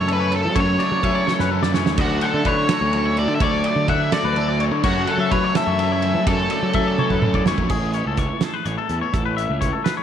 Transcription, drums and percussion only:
0.08 ride medium
0.32 ride medium
0.56 kick loud
0.56 ride loud
0.80 ride medium
1.03 kick medium
1.03 ride medium
1.27 snare medium
1.39 snare medium
1.63 snare medium
1.74 snare medium
1.86 snare medium
1.98 kick loud
1.98 ride loud
1.98 crash medium
2.21 ride medium
2.45 kick medium
2.45 ride medium
2.69 snare loud
2.69 ride loud
2.93 ride medium
3.17 ride medium
3.40 kick loud
3.40 ride loud
3.64 ride medium
3.88 kick medium
3.88 ride medium
4.12 snare loud
4.12 ride loud
4.36 ride medium
4.60 ride medium
4.83 kick loud
4.83 crash loud
5.07 ride medium
5.31 kick medium
5.31 ride medium
5.55 snare loud
5.55 ride medium
5.79 ride medium
6.02 ride medium
6.27 kick loud
6.27 ride loud
6.50 ride medium
6.73 kick medium
6.73 ride medium
6.98 high tom medium
7.10 kick medium
7.22 mid tom medium
7.34 kick medium
7.46 snare medium
7.58 kick medium
7.69 kick loud
7.69 crash medium
7.93 closed hi-hat medium
8.17 kick medium
8.17 closed hi-hat medium
8.41 snare loud
8.41 closed hi-hat medium
8.65 closed hi-hat medium
8.89 closed hi-hat medium
9.14 kick loud
9.14 closed hi-hat medium
9.38 closed hi-hat medium
9.62 kick medium
9.62 closed hi-hat medium
9.86 snare loud
9.86 closed hi-hat medium

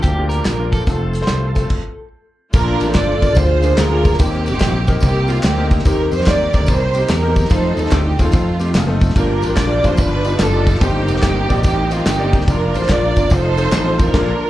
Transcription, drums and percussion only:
0.02 kick loud
0.02 closed hi-hat medium
0.02 tambourine medium
0.30 closed hi-hat medium
0.30 tambourine medium
0.45 snare loud
0.45 clap medium
0.45 closed hi-hat medium
0.45 tambourine loud
0.72 kick medium
0.72 closed hi-hat medium
0.72 tambourine medium
0.87 kick loud
0.87 closed hi-hat medium
0.87 tambourine medium
1.13 closed hi-hat medium
1.13 tambourine medium
1.21 snare soft
1.27 snare loud
1.27 clap medium
1.27 closed hi-hat medium
1.27 tambourine medium
1.55 kick medium
1.55 closed hi-hat medium
1.55 tambourine soft
1.70 kick medium
1.70 crash medium
2.53 kick loud
2.53 crash medium
2.53 tambourine medium
2.80 ride medium
2.80 tambourine medium
2.94 kick medium
2.94 snare loud
2.94 clap medium
2.94 ride medium
2.94 tambourine medium
3.22 kick medium
3.22 ride medium
3.22 tambourine medium
3.35 kick loud
3.35 ride medium
3.35 tambourine medium
3.62 ride medium
3.62 tambourine medium
3.78 snare loud
3.78 clap loud
3.78 ride medium
3.78 tambourine loud
4.05 kick loud
4.05 ride medium
4.05 tambourine medium
4.13 snare soft
4.19 kick loud
4.19 ride medium
4.19 tambourine medium
4.46 ride medium
4.46 tambourine medium
4.60 kick medium
4.60 snare loud
4.60 clap medium
4.60 ride medium
4.60 tambourine medium
4.87 kick loud
4.87 ride medium
4.87 tambourine medium
5.00 kick loud
5.00 ride medium
5.00 tambourine medium
5.28 ride medium
5.28 tambourine medium
5.43 snare loud
5.43 clap loud
5.43 ride medium
5.43 tambourine loud
5.71 kick loud
5.71 ride medium
5.71 tambourine medium
5.79 snare soft
5.85 kick loud
5.85 ride medium
5.85 tambourine medium
6.11 ride medium
6.11 tambourine medium
6.21 snare soft
6.26 kick loud
6.26 snare loud
6.26 clap medium
6.26 ride medium
6.26 tambourine medium
6.53 kick loud
6.53 ride medium
6.53 tambourine medium
6.66 kick loud
6.66 ride medium
6.66 tambourine medium
6.94 ride medium
6.94 tambourine medium
7.09 snare loud
7.09 clap loud
7.09 ride medium
7.09 tambourine loud
7.36 kick loud
7.36 ride medium
7.36 tambourine medium
7.45 snare soft
7.50 kick loud
7.50 ride medium
7.50 tambourine medium
7.77 ride medium
7.77 tambourine medium
7.86 snare soft
7.91 kick loud
7.91 snare loud
7.91 clap medium
7.91 ride medium
7.91 tambourine medium
8.19 kick medium
8.19 ride medium
8.19 tambourine medium
8.32 kick loud
8.32 ride medium
8.32 tambourine medium
8.60 ride medium
8.60 tambourine medium
8.75 snare loud
8.75 clap loud
8.75 ride medium
8.75 tambourine medium
9.01 kick loud
9.01 ride medium
9.01 tambourine medium
9.10 snare soft
9.16 kick loud
9.16 ride medium
9.16 tambourine medium
9.42 ride medium
9.42 tambourine medium
9.57 kick medium
9.57 snare loud
9.57 clap medium
9.57 ride medium
9.57 tambourine medium
9.84 kick medium
9.84 ride medium
9.84 tambourine medium
9.97 kick loud
9.97 ride medium
9.97 tambourine medium
10.25 ride medium
10.25 tambourine medium
10.39 snare loud
10.39 clap loud
10.39 ride medium
10.39 tambourine loud
10.67 kick loud
10.67 ride medium
10.67 tambourine medium
10.75 snare soft
10.81 kick loud
10.81 ride medium
10.81 tambourine medium
11.08 ride medium
11.08 tambourine medium
11.16 snare soft
11.22 kick loud
11.22 snare loud
11.22 clap medium
11.22 ride medium
11.22 tambourine medium
11.50 kick medium
11.50 ride medium
11.50 tambourine medium
11.63 kick loud
11.63 ride medium
11.63 tambourine medium
11.91 ride medium
11.91 tambourine medium
12.06 snare loud
12.06 clap loud
12.06 ride medium
12.06 tambourine loud
12.33 kick loud
12.33 ride medium
12.33 tambourine medium
12.41 snare soft
12.48 kick loud
12.48 ride medium
12.48 tambourine medium
12.74 ride medium
12.74 tambourine medium
12.83 snare soft
12.89 kick loud
12.89 snare loud
12.89 clap medium
12.89 ride medium
12.89 tambourine medium
13.16 kick medium
13.16 ride medium
13.16 tambourine medium
13.30 kick loud
13.30 ride medium
13.30 tambourine loud
13.57 ride medium
13.57 tambourine medium
13.72 snare loud
13.72 clap medium
13.72 ride medium
13.72 tambourine loud
13.99 kick loud
13.99 ride medium
13.99 tambourine medium
14.14 kick loud
14.14 snare loud
14.14 crash medium

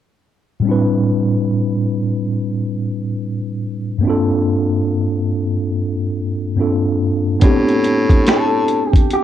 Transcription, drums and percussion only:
7.41 kick loud
7.41 closed hi-hat medium
7.68 closed hi-hat soft
7.84 closed hi-hat medium
8.09 kick medium
8.09 closed hi-hat soft
8.26 finger snap medium
8.26 snare loud
8.26 closed hi-hat medium
8.68 closed hi-hat medium
8.93 kick medium
8.93 closed hi-hat medium
9.11 closed hi-hat medium

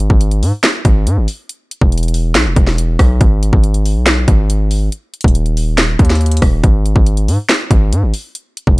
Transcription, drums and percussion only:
0.10 kick loud
0.21 closed hi-hat medium
0.31 closed hi-hat medium
0.43 open hi-hat medium
0.64 snare loud
0.64 clap loud
0.64 closed hi-hat medium
0.85 kick loud
0.85 closed hi-hat medium
1.07 closed hi-hat medium
1.28 open hi-hat medium
1.49 closed hi-hat medium
1.71 closed hi-hat medium
1.81 kick loud
1.92 closed hi-hat medium
1.98 closed hi-hat medium
2.03 closed hi-hat medium
2.08 closed hi-hat medium
2.14 open hi-hat medium
2.35 snare loud
2.35 clap loud
2.35 closed hi-hat medium
2.56 kick loud
2.56 closed hi-hat medium
2.67 snare medium
2.78 closed hi-hat medium
2.99 kick loud
2.99 cross-stick loud
2.99 open hi-hat medium
3.21 kick loud
3.21 closed hi-hat medium
3.43 closed hi-hat medium
3.53 kick loud
3.64 closed hi-hat medium
3.74 closed hi-hat medium
3.86 open hi-hat medium
4.06 snare loud
4.06 clap loud
4.06 closed hi-hat medium
4.28 kick loud
4.28 closed hi-hat medium
4.50 closed hi-hat medium
4.71 open hi-hat medium
4.92 closed hi-hat medium
5.14 closed hi-hat soft
5.21 kick loud
5.21 closed hi-hat medium
5.28 closed hi-hat medium
5.35 closed hi-hat medium
5.46 closed hi-hat soft
5.57 open hi-hat medium
5.78 snare loud
5.78 clap loud
5.78 closed hi-hat medium
5.99 kick loud
5.99 closed hi-hat medium
6.05 closed hi-hat medium
6.10 snare medium
6.10 closed hi-hat medium
6.15 closed hi-hat soft
6.21 closed hi-hat soft
6.26 closed hi-hat medium
6.31 closed hi-hat medium
6.37 closed hi-hat medium
6.42 kick loud
6.42 cross-stick medium
6.42 open hi-hat medium
6.64 kick loud
6.64 closed hi-hat medium
6.86 closed hi-hat medium
6.96 kick loud
7.07 closed hi-hat medium
7.17 closed hi-hat medium
7.28 open hi-hat medium
7.49 snare loud
7.49 clap loud
7.49 closed hi-hat medium
7.71 kick loud
7.71 closed hi-hat medium
7.93 closed hi-hat medium
8.14 open hi-hat medium
8.35 closed hi-hat medium
8.57 closed hi-hat medium
8.67 kick loud

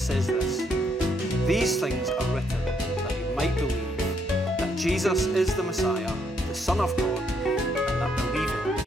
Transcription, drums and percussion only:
0.11 kick soft
0.11 ride medium
0.41 kick soft
0.41 hi-hat pedal medium
0.41 ride medium
0.59 ride soft
0.71 kick soft
0.71 ride medium
1.00 kick soft
1.00 hi-hat pedal medium
1.00 ride medium
1.19 snare medium
1.19 ride soft
1.30 kick soft
1.30 ride medium
1.60 kick soft
1.60 hi-hat pedal medium
1.60 ride medium
1.79 ride soft
1.90 kick soft
1.90 ride medium
2.20 kick soft
2.20 hi-hat pedal medium
2.20 ride medium
2.50 kick soft
2.50 ride medium
2.80 kick soft
2.80 hi-hat pedal medium
2.80 ride medium
2.98 ride soft
3.09 kick soft
3.09 ride medium
3.39 kick soft
3.39 hi-hat pedal medium
3.39 ride medium
3.58 ride soft
3.69 kick soft
3.69 ride medium
3.99 kick soft
3.99 hi-hat pedal medium
3.99 ride medium
4.17 ride soft
4.29 kick soft
4.29 ride medium
4.58 kick soft
4.58 hi-hat pedal medium
4.58 ride medium
4.77 ride soft
4.88 kick soft
4.88 ride medium
5.18 kick soft
5.18 hi-hat pedal medium
5.18 ride medium
5.36 ride soft
5.48 kick soft
5.48 ride medium
5.78 kick soft
5.78 hi-hat pedal medium
5.78 ride medium
5.96 ride soft
6.08 kick soft
6.08 ride medium
6.38 kick soft
6.38 hi-hat pedal medium
6.38 ride medium
6.56 ride soft
6.68 kick soft
6.68 ride medium
6.98 kick soft
6.98 hi-hat pedal medium
6.98 ride medium
7.16 ride soft
7.28 kick soft
7.28 ride medium
7.58 kick soft
7.58 hi-hat pedal medium
7.58 ride medium
7.77 ride soft
7.88 kick soft
7.88 ride medium
8.18 kick soft
8.18 hi-hat pedal medium
8.18 ride medium
8.36 ride soft
8.48 kick soft
8.48 ride medium
8.78 kick soft
8.78 hi-hat pedal medium
8.78 ride medium

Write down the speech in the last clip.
says this these things are written that you might believe that Jesus is the Messiah, the Son of God, and that believing